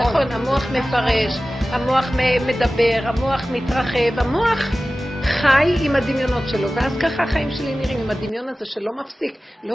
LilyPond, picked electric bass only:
\new Staff \with { instrumentName = "Picked electric bass" } { \clef bass \time 4/4 \key g \mixolydian \tempo 4 = 116 c,8 c,8 c,8 c,8 e,8 c,8 c,8 f,,8 | f,,8 f,,8 d,8 c,8 f,,8 f,8 c,8 d,8 | g,,8 g,,8 g,,8 g,,8 b,,8 g,,8 g,,8 d,8 | d,8 d,8 c8 a,8 d,8 d8 a,8 c,8 | }